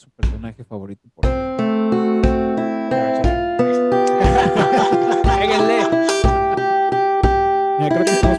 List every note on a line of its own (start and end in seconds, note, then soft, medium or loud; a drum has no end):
0.23 kick medium
1.23 1.84 D2 medium
1.23 2.22 C4 medium
1.23 kick medium
1.59 3.21 A3 soft
1.92 2.57 F#4 soft
2.23 2.84 D2 medium
2.23 2.90 C4 soft
2.23 kick medium
2.57 3.24 E4 soft
2.91 3.21 C4 soft
3.24 3.84 G2 medium
3.24 4.25 F4 medium
3.24 kick medium
3.59 5.21 B3 medium
3.92 4.58 G4 medium
4.24 4.85 G2 medium
4.24 4.91 F4 medium
4.24 kick medium
4.59 5.21 G4 soft
4.92 5.21 F4 soft
5.24 5.85 A2 medium
5.24 5.92 G4 medium
5.24 kick medium
5.59 5.91 E4 soft
5.92 6.09 E4 medium
6.09 6.24 G4 soft
6.24 6.84 A2 medium
6.24 6.56 G4 medium
6.24 kick medium
6.57 6.91 G4 medium
6.92 7.23 G4 medium
7.23 7.84 A2 medium
7.23 7.90 G4 medium
7.23 kick medium
7.90 8.07 E4 medium
8.07 8.22 G4 soft
8.23 8.38 A2 medium
8.23 8.38 E4 medium
8.23 8.38 G4 medium
8.23 kick medium